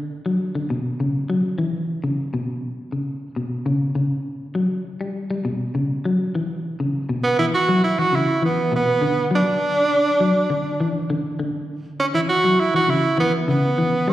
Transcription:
0.26 clean electric guitar F#3
0.55 clean electric guitar D3
0.70 clean electric guitar B2
1.00 clean electric guitar C#3
1.30 clean electric guitar F#3
1.58 clean electric guitar E3
2.04 clean electric guitar C#3
2.34 clean electric guitar B2
2.92 clean electric guitar C#3
3.36 clean electric guitar B2
3.66 clean electric guitar C#3
3.95 clean electric guitar C#3
4.55 clean electric guitar F#3
5.01 clean electric guitar G3
5.31 clean electric guitar G3
5.45 clean electric guitar B2
5.75 clean electric guitar C#3
6.05 clean electric guitar F#3
6.35 clean electric guitar E3
6.80 clean electric guitar C#3
7.09 clean electric guitar B2
7.24 tenor saxophone B3
7.39 clean electric guitar E3, tenor saxophone E4
7.54 tenor saxophone F#4
7.69 clean electric guitar F#3
7.84 tenor saxophone E4
7.99 clean electric guitar E3, tenor saxophone F#4
8.13 clean electric guitar C#3, tenor saxophone E4
8.42 clean electric guitar E3, tenor saxophone B3
8.72 clean electric guitar B2, tenor saxophone B3
9.02 clean electric guitar D3
9.31 clean electric guitar F#3
9.35 tenor saxophone D4
10.20 clean electric guitar F#3
10.50 clean electric guitar D3
10.80 clean electric guitar E3
11.10 clean electric guitar D3
11.39 clean electric guitar D3
12.00 tenor saxophone C#4
12.14 clean electric guitar E3, tenor saxophone E4
12.29 tenor saxophone F#4
12.44 clean electric guitar F#3
12.60 tenor saxophone E4
12.74 clean electric guitar E3, tenor saxophone F#4
12.88 clean electric guitar C#3, tenor saxophone E4
13.18 clean electric guitar E3, tenor saxophone B3
13.48 clean electric guitar C#3, tenor saxophone B3
13.78 clean electric guitar E3
14.08 clean electric guitar G3, tenor saxophone C#4

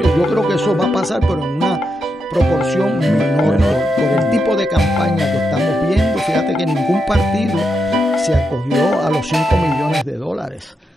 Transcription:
0.03 nylon-string guitar D3, charango G4 B4 D5 G5 B5, quena G4, pan flute B4, bombo rim, bombo low
0.24 bombo rim
0.42 charango B4 D5 G5 B5, bombo rim
0.62 charango B4 D5 B5
0.81 nylon-string guitar B3 D4 G4, charango G4 B4 D5 G5 B5
1.03 bombo rim
1.21 charango B4 D5 G5 B5, bombo low
1.41 charango B4 D5 B5
1.60 nylon-string guitar B3 D4 G4, charango G4 B4 D5 G5 B5
1.82 bombo rim
2.01 charango B4 D5 G5 B5, bombo rim
2.20 charango B4 D5 B5
2.34 quena A4, pan flute D5
2.40 nylon-string guitar C3, charango E4 C5 E5 G5 C6, quena G4, pan flute C5, bombo rim, bombo low
2.61 bombo rim
2.79 charango E4 E5 G5 C6, bombo rim
2.99 charango E4 E5 C6, quena B4, pan flute D5
3.18 nylon-string guitar C4 E4 G4, charango E4 E5 G5
3.39 bombo rim
3.58 charango E4 E5 G5 C6, quena C5, pan flute E5, bombo low
3.78 charango E4 E5 C6
3.97 nylon-string guitar C4 E4 G4, charango E4 C5 E5 G5 C6
4.18 bombo rim
4.37 charango E4 E5 G5 C6, bombo rim
4.58 charango E4 E5 C6
4.76 nylon-string guitar G2, charango E4 C5 E5 G5 C6, quena C5, pan flute G5, bombo rim, bombo low
4.96 bombo rim
5.17 charango E4 E5 G5 C6, quena C5, pan flute E5, bombo rim
5.36 charango E4 E5 C6
5.55 nylon-string guitar C4 E4 G4, charango E4 C5 E5 G5 C6, quena G4, pan flute D5, bombo rim
5.95 charango E4 E5 G5 C6, quena C5, pan flute E5, bombo low
6.16 charango E4 E5 C6, quena D5, pan flute G5
6.34 nylon-string guitar C4 E4 G4, charango E4 C5 E5 G5 C6, bombo rim
6.55 bombo rim
6.67 quena E5, pan flute A5
6.75 charango E4 E5 G5 C6, quena D5, pan flute G5
6.94 charango E4 E5 C6
7.13 nylon-string guitar G2, charango G4 B4 D5 G5 B5, quena D5, pan flute G5, bombo rim, bombo low
7.45 quena D5, pan flute G5
7.53 charango B4 D5 G5 B5, quena B4, pan flute D#5, bombo rim
7.67 pan flute E5
7.73 charango B4 D5 B5
7.92 nylon-string guitar B3 D4 G4, charango G4 B4 D5 G5 B5
8.14 bombo rim
8.32 charango B4 D5 G5 B5, bombo low
8.51 charango B4 D5 B5
8.70 nylon-string guitar B3 D4 G4, charango G4 B4 D5 G5 B5, quena G4
8.74 pan flute D5
8.93 bombo rim
9.10 charango B4 D5 G5 B5, quena D5, pan flute G5, bombo rim
9.29 charango B4 D5 B5, quena E5
9.34 pan flute A5
9.49 nylon-string guitar D3, charango G4 B4 D5 G5 B5, bombo rim, bombo low
9.72 bombo rim
9.88 charango B4 D5 G5 B5, quena D5, bombo rim
9.93 pan flute G5

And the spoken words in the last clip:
Yo creo que eso va a pasar, pero en una proporción menor, menor. Por, por el tipo de campaña que estamos viendo. Fíjate que ningún partido se acogió a los 5 millones de dólares